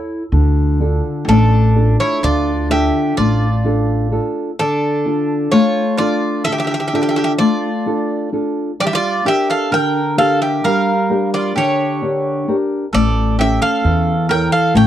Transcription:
Already playing: E4 A4 C#5 E5
0.32 D2 D3
0.80 D4 F4 A4
1.28 A1 A3 D4 A4
1.75 D4 F4 A4
2.00 E4 C#5
2.23 D2 D3 F4 D5
2.70 D4 F4 G4 A4 E5
3.17 A1 A3 F4 D5
3.64 D4 F4 A4
4.11 D4 F4 A4
4.59 D3 D4 A4
5.06 D4 F4 A4
5.52 A3 F4 C#5
5.97 D4 F4 A4 D5
6.44 D3 A4 E5
6.52 G4 E5
6.58 G4 E5
6.64 G4 E5
6.71 G4 E5
6.80 G4 E5
6.87 G4 E5
6.93 D4 F4 G4 A4 E5
7.02 G4 E5
7.09 G4 E5
7.16 G4 E5
7.24 G4 E5
7.38 A3 F4 D5
7.86 D4 F4 A4
8.32 D4 F4 A4
8.80 G3 G4 D5
8.86 G4 E5
8.93 F4 D5
9.25 D4 G4 A#4 E5
9.50 A4 F5
9.71 D3 A#4 G5
10.17 D4 G4 A4 A#4 F5
10.42 G4 E5
10.64 G3 A#4 F5
11.10 D4 G4 A#4
11.34 F4 D5
11.56 D3 G4 C#5
12.02 D4 G4 A#4
12.48 D4 G4 A#4
12.93 A1 A3 A4 D5
13.39 C#4 G4 A4 C#5 E5
13.62 A4 F5
13.84 E2 E3
14.29 E4 A4 A#4 C#5 G5
14.52 A4 F5
14.74 A1 A3 C#5 G5

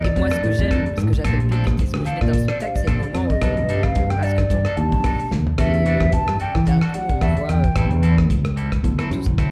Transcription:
Already playing: E2
0.03 D5, kick, cross-stick, closed hi-hat
0.16 F2 A3 D4 G4 C5, muted clean electric guitar stroke, kick, closed hi-hat
0.30 G3 D4 D#4 A4, cross-stick, closed hi-hat
0.43 A2 A3 D4 G4 C5, muted clean electric guitar stroke, closed hi-hat
0.59 F2, kick, closed hi-hat
0.70 G3 D4 D#4 A4, kick, cross-stick, closed hi-hat
0.85 muted fretless electric bass stroke, muted clean electric guitar stroke, closed hi-hat
0.97 A2, muted clean electric guitar stroke, cross-stick, closed hi-hat
1.13 kick, closed hi-hat
1.24 A#1 F3 A3 C4 D4 G4 A4 C5, kick, cross-stick, closed hi-hat
1.39 muted clean electric guitar stroke, closed hi-hat
1.51 F3 C4 D4 A4, closed hi-hat
1.66 A#1, muted clean electric guitar stroke, kick, cross-stick
1.79 kick, closed hi-hat
1.94 D2, muted clean electric guitar stroke, cross-stick
2.05 F3 C4 D4 A4 F5, muted fretless electric bass stroke, closed hi-hat
2.21 A#2 D5, kick, cross-stick
2.33 muted clean electric guitar stroke, kick, closed hi-hat
2.48 F3 C4 D4 A4 D5, cross-stick
2.60 A3 D4 G4 C5 F5, muted clean electric guitar stroke, closed hi-hat
2.75 D5, kick, closed hi-hat
2.87 A#1 F3 C4 D4 A4, kick, cross-stick, closed hi-hat
3.02 muted fretless electric bass stroke, muted clean electric guitar stroke, closed hi-hat
3.14 F2, muted clean electric guitar stroke, cross-stick, closed hi-hat
3.29 D#5, kick, closed hi-hat
3.42 B1 D3 G3 A3 D4 D#4 G4 A4 B4, kick, cross-stick, closed hi-hat
3.57 G2, muted clean electric guitar stroke, closed hi-hat
3.69 G3 D4 D#4 A4, closed hi-hat
3.83 F5, muted clean electric guitar stroke, kick, cross-stick
3.95 G2, kick, closed hi-hat
4.10 G5, muted clean electric guitar stroke, cross-stick, closed hi-hat
4.23 G3 D4 D#4 A4 D5, closed hi-hat
4.38 muted clean electric guitar stroke, kick, cross-stick, closed hi-hat
4.50 G2, muted clean electric guitar stroke, kick, closed hi-hat
4.65 G3 D4 D#4 A4, cross-stick, closed hi-hat
4.77 D#2 A3 D4 G4 D5 A5, muted clean electric guitar stroke, closed hi-hat
4.92 B1, kick, closed hi-hat
5.04 G3 D4 D#4 A4, kick, cross-stick, closed hi-hat
5.20 muted fretless electric bass stroke, muted clean electric guitar stroke, closed hi-hat
5.31 D#2, muted clean electric guitar stroke, snare
5.47 floor tom
5.58 E2 G3 A3 D4 F#4 G4 A4 B4 E5, kick, cross-stick, closed hi-hat
5.74 muted clean electric guitar stroke, closed hi-hat
5.86 G3 D4 F#4 A4, closed hi-hat
6.00 E2, muted clean electric guitar stroke, kick, cross-stick
6.12 A5, kick, closed hi-hat
6.28 G2, muted clean electric guitar stroke, cross-stick
6.40 G3 D4 F#4 A4 G5, muted fretless electric bass stroke, closed hi-hat
6.55 E3, muted clean electric guitar stroke, kick, cross-stick
6.67 F#5, muted clean electric guitar stroke, kick, closed hi-hat
6.81 G3 D4 F#4 A4, cross-stick
6.94 A3 D4 G4 D5 F#5, muted clean electric guitar stroke, closed hi-hat
7.09 kick, closed hi-hat
7.21 E2 G3 D4 F#4 A4 E5, kick, cross-stick, closed hi-hat
7.37 muted clean electric guitar stroke, muted fretless electric bass stroke, closed hi-hat
7.49 E2 G5, muted clean electric guitar stroke, cross-stick, closed hi-hat
7.64 kick, closed hi-hat
7.75 A1 G3 A3 C4 D4 E4 G4 A4 B4, kick, cross-stick, closed hi-hat
7.91 E2, muted clean electric guitar stroke, closed hi-hat
8.02 G3 C4 E4 A4, closed hi-hat
8.17 muted clean electric guitar stroke, kick, cross-stick
8.30 C#2, kick, closed hi-hat
8.44 muted clean electric guitar stroke, cross-stick, closed hi-hat
8.56 G3 C4 E4 A4, closed hi-hat
8.72 kick, cross-stick, closed hi-hat
8.83 D2 F#3 B3 E4 A4, muted clean electric guitar stroke, kick, closed hi-hat
8.98 F#3 C4 E4 A4, cross-stick, closed hi-hat
9.10 F#2 B2 F#3 E4 C5, muted clean electric guitar stroke, closed hi-hat
9.26 D2, kick, closed hi-hat
9.38 F#3 C4 E4 A4, kick, cross-stick, closed hi-hat

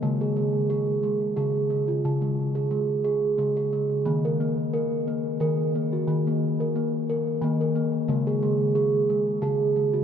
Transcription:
0.03 C#3 G#3
0.21 G#4
0.36 G#3
0.70 G#4
1.03 G#3
1.36 C#3 G#4
1.70 G#3
1.88 F4
2.05 C#3
2.22 G#3
2.55 G#4
2.71 G#3
3.04 G#4
3.38 C#3 G#3
3.57 G#4
3.73 G#3
4.05 D#3 A#3
4.25 A#4
4.40 A#3
4.74 A#4
5.07 A#3
5.40 D#3 A#4
5.75 A#3
5.93 F#4
6.08 D#3
6.27 A#3
6.60 A#4
6.76 A#3
7.10 A#4
7.42 D#3 A#3
7.61 A#4
7.76 A#3
8.08 C#3 G#3
8.27 G#4
8.43 G#3
8.75 G#4
9.10 G#3
9.42 C#3 G#4
9.76 G#3
9.94 F#4

